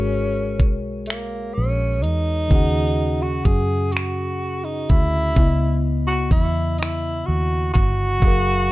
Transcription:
Already playing: G#1 G#3 C#4 F#4 G#4 A#4 C#5
0.60 B1, kick, closed hi-hat
1.06 A#3, closed hi-hat
1.10 finger snap
1.54 A#1 C#4
2.02 E2 D#4, closed hi-hat
2.48 D#2 C#3 C#4, kick, closed hi-hat
2.52 F#4 G#4 F#5
3.22 F#4
3.45 F#2 G#4, kick, closed hi-hat
3.92 F#4, closed hi-hat
3.97 finger snap
4.65 D#4
4.89 D2 E4, kick, closed hi-hat
5.34 C#2 C#3 B3, kick, closed hi-hat
5.39 E4 D#5
6.07 F#4
6.31 E2 E4, kick, closed hi-hat
6.78 E4, closed hi-hat
6.83 finger snap
7.26 D#2 F#4
7.74 G1 F#4, kick, closed hi-hat
8.19 F#1 F#3 F5, kick, closed hi-hat
8.25 G#4 A#4

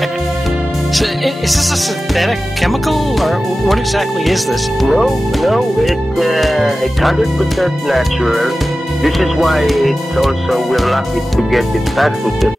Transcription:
Already playing: D3 F3 C4 F4 C5 F5
0.18 D2, open hi-hat
0.34 C2
0.45 D2 D3 F3 C4 F4 D5, kick, closed hi-hat
0.73 D2, open hi-hat
1.00 kick, snare, clap, closed hi-hat
1.14 D3
1.28 open hi-hat
1.42 D2
1.54 F2, kick, closed hi-hat
1.81 G4 G5, open hi-hat
2.09 G2, kick, snare, clap, closed hi-hat
2.35 G1, open hi-hat
2.61 A1 C3 G3 A3 C4 E4 G4 A4 A5, kick, closed hi-hat
2.90 A1, open hi-hat
3.17 kick, snare, clap, closed hi-hat
3.32 A2
3.44 open hi-hat
3.59 A1
3.71 A1, kick, closed hi-hat
3.99 open hi-hat
4.26 A2, kick, snare, clap, closed hi-hat
4.52 A1, open hi-hat
4.67 G1
4.79 A1 C3 G3 A3 E4, kick, closed hi-hat
5.07 A1, open hi-hat
5.34 muted fingered electric bass stroke, kick, snare, clap, closed hi-hat
5.49 A2
5.61 open hi-hat
5.76 A1
5.87 C2, kick, closed hi-hat
6.15 C5 C6, open hi-hat
6.43 kick, snare, clap, closed hi-hat
6.58 A2
6.69 open hi-hat
6.85 C2
6.96 D2 D3 F3 C4 E4 B4 B5, kick, closed hi-hat
7.24 D2, open hi-hat
7.51 kick, snare, clap, closed hi-hat
7.67 D3
7.78 open hi-hat
7.94 D2
8.05 D2, kick, closed hi-hat
8.33 open hi-hat
8.48 snare
8.61 D3, kick, snare, clap, closed hi-hat
8.87 D2, open hi-hat
9.02 C2
9.13 D2 D3 F3 C4 E4, kick, closed hi-hat
9.42 D2, open hi-hat
9.69 kick, snare, clap, closed hi-hat
9.85 D3
9.97 open hi-hat
10.12 D2
10.23 F2, kick, closed hi-hat
10.51 F5, open hi-hat
10.78 G2 E5, kick, snare, clap, closed hi-hat
11.05 G1 B4, open hi-hat
11.32 A1 C3 G3 A3 E4 G4 A4 A5, kick, closed hi-hat
11.60 A1, open hi-hat
11.86 kick, snare, clap, closed hi-hat
12.03 A2
12.14 open hi-hat
12.30 A1
12.41 A1, kick, closed hi-hat

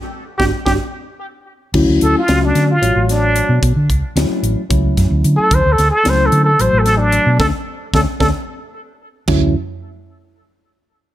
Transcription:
0.38 G1 D4 F#4 G4, kick, snare
0.66 G1 D4 F#4 G4, kick, snare
1.74 D2 F#3 A3 C#4 E4, kick, crash
1.88 D2
2.01 D2 A4, closed hi-hat
2.18 F4
2.28 C#2 F#3 A3 C#4 F#4, snare, closed hi-hat
2.45 D4
2.55 D3, snare, closed hi-hat
2.71 F4
2.82 A1 F#3 A3 F#4 C#5, closed hi-hat
2.96 A1
3.09 D4, snare, closed hi-hat
3.36 closed hi-hat
3.49 B2
3.63 B2, kick, closed hi-hat
3.76 D3
3.89 C#2, kick, closed hi-hat
4.03 muted fingered electric bass stroke
4.16 D2 F#3 A3 C#4 E4, snare, closed hi-hat
4.43 A1, closed hi-hat
4.57 muted fingered electric bass stroke
4.69 C#2 F#3 A3 C#4 E4, kick, closed hi-hat
4.97 F#2, kick, snare, closed hi-hat
5.10 D2
5.24 D3, closed hi-hat
5.37 A4, muted fingered electric bass stroke
5.51 D2 C5, kick, closed hi-hat
5.66 D2
5.72 A4
5.78 D2, snare, closed hi-hat
5.91 A4
6.04 C#2 F#3 A3 C#4 E4, snare, closed hi-hat
6.09 C5
6.26 A4
6.32 D3, closed hi-hat
6.44 A4
6.59 A1 F#3 A3 F#4 C5 C#5, closed hi-hat
6.73 A1
6.79 A4
6.86 snare, closed hi-hat
6.98 D4
7.12 closed hi-hat
7.26 B2
7.39 D2 A3 C#4 D4 A4, kick, snare
7.93 D2 A3 C#4 D4 A4, kick, snare
8.20 D2 A3 C#4 D4 A4, kick, snare
9.28 D2 F#3 A3 C#4 E4, kick, floor tom, china

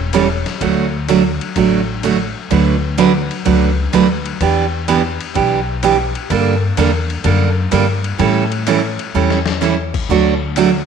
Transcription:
Already playing: E1
0.13 E3 G3 C#4 E4 A4, hi-hat pedal, ride
0.46 snare, ride
0.61 D2 D3 F#3 A3 D4 F#4, kick, ride
1.09 D3 F#3 A3 D4 F#4, hi-hat pedal, ride
1.41 ride
1.56 A1 D3 F#3 A3 D4 F#4, kick, ride
2.03 D3 F#3 A3 D4 F#4, hi-hat pedal, ride
2.50 D2 D3 F#3 A3 D4 F#4 B4, kick, ride
2.98 D3 F#3 A3 D4 F#4 B4, hi-hat pedal, ride
3.31 ride
3.45 C#2 D3 F#3 A3 D4 F#4 B4, kick, ride
3.93 D2 D3 F#3 A3 D4 F#4 B4, hi-hat pedal, ride
4.26 ride
4.41 E2 E3 B3 D4 G4, kick, ride
4.88 E3 B3 D4 G4, hi-hat pedal, ride
5.21 ride
5.34 B1 E3 B3 D4 G4, kick, ride
5.83 E3 B3 D4 G4, hi-hat pedal, ride
6.15 ride
6.30 G2 D3 G3 A#3 D4 A4, kick, ride
6.77 E2 D3 G3 A#3 D4 A4, hi-hat pedal, ride
7.10 ride
7.24 F#2 D3 G3 A#3 D4 A4, kick, ride
7.71 G2 D3 G3 A#3 D4 A4, hi-hat pedal, ride
8.04 ride
8.18 A2 E3 G3 C#4 E4 A4, kick, ride
8.52 ride
8.67 E3 G3 C#4 E4 A4, hi-hat pedal, ride
8.99 ride
9.14 E2 E3 G3 C#4 E4 A4
9.30 snare
9.46 snare
9.61 E3 G3 C#4 E4 A4, snare, hi-hat pedal
9.94 kick, crash
10.09 D2 D3 F#3 A3 D4 F#4, kick
10.56 D3 F#3 A3 D4 F#4, hi-hat pedal, ride

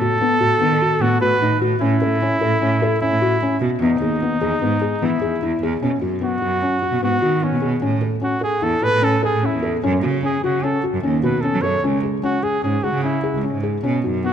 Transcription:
Already playing: A4
0.00 A2 F#4
0.21 B3
0.41 A2 F#4
0.60 D#3 B3
0.82 F#4
1.00 A2 B3 F#4
1.21 A2 F#4 B4
1.41 A2 D#4
1.61 A2 F#4
1.81 A2 C#4 E4
1.94 C#4
2.01 A2 A4
2.22 C#4
2.41 A2 A4
2.61 A2 C#4
2.82 A4
3.01 C#4 E4
3.11 A2
3.22 F#4
3.42 C#4
3.61 B2 F#4
3.81 E2 B3 D#4
4.01 D#2 G#4
4.22 B3
4.41 E2 G#4
4.62 G#2 B3
4.82 G#4
5.02 E3 B3 E4
5.22 E2 G#4
5.42 E2 E4
5.62 E2 G#4
5.82 B2 C#4
6.02 F#2 F#4
6.21 B3 F#4
6.42 F#2 F#4
6.62 C#4
6.82 F#4
6.91 B2
7.02 G#2 B3 F#4
7.22 D#3 F#4
7.42 B3 C#4
7.53 B2
7.62 B2 G#4
7.82 A2 C#4
8.01 A4
8.21 C#4 F#4
8.41 G#4 A4
8.62 E2 E4 A4
8.82 A2 A4 B4
8.94 A2
9.02 C#4 A4
9.23 G#4 A4
9.34 A2
9.43 C#4 E4
9.54 E2
9.63 A4
9.83 F#2 C#4
10.03 C#3 F#4
10.23 C#4 G#4
10.44 C#3 F#4
10.63 C#4 A4
10.84 F#4
10.94 F#2
11.03 D#2 C#4
11.23 B2 F#4 B4
11.41 C#4 A4
11.54 F#3
11.61 F#2 A4 C#5
11.84 C#2 C#4
12.03 G#4
12.23 C#4 F#4
12.43 G#4
12.63 G#2 C#4 G#4
12.83 C#2 F#4 G#4
12.94 C#3
13.03 C#4 E4
13.24 G#4
13.34 C#2
13.43 C#4
13.54 G#2
13.63 G#4
13.83 B2 C#4
14.04 F#2 D#4 F#4
14.24 B3 F#4

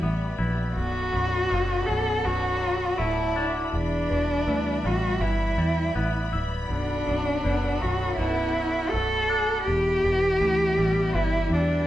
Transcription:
Already playing: E3 G3 G4 D5 E5 B5
0.02 A1 B3
0.39 A#1 E4
0.74 B0 B1 F#4 A4 F#5
1.13 B0 F#2
1.49 F#1 B2
1.86 B0 F#3 A4
2.24 B0 B2 F#4
2.61 F#3
2.98 D1 A3 E4
3.36 D4
3.72 E1 E2 G3 D4 E5
4.10 E1 B2
4.47 D2 E3
4.84 A1 G3 F#4
5.20 G1 E3 E4
5.57 E2 G3
5.95 A1 B3
6.33 D1 E4
6.69 B0 B1 D4 A4 F#5
7.06 B0 F#2
7.44 F#1 B2
7.80 B0 F#3 F#4
8.16 B0 B2 E4
8.56 F#3
8.90 A3 A4
8.94 B0
9.29 D4
9.63 E2 G4 E5
9.67 E1
10.04 E1 B2
10.41 D2 E3
10.78 A1 G3
11.14 G1 E3 E4
11.50 E2 G3 D4

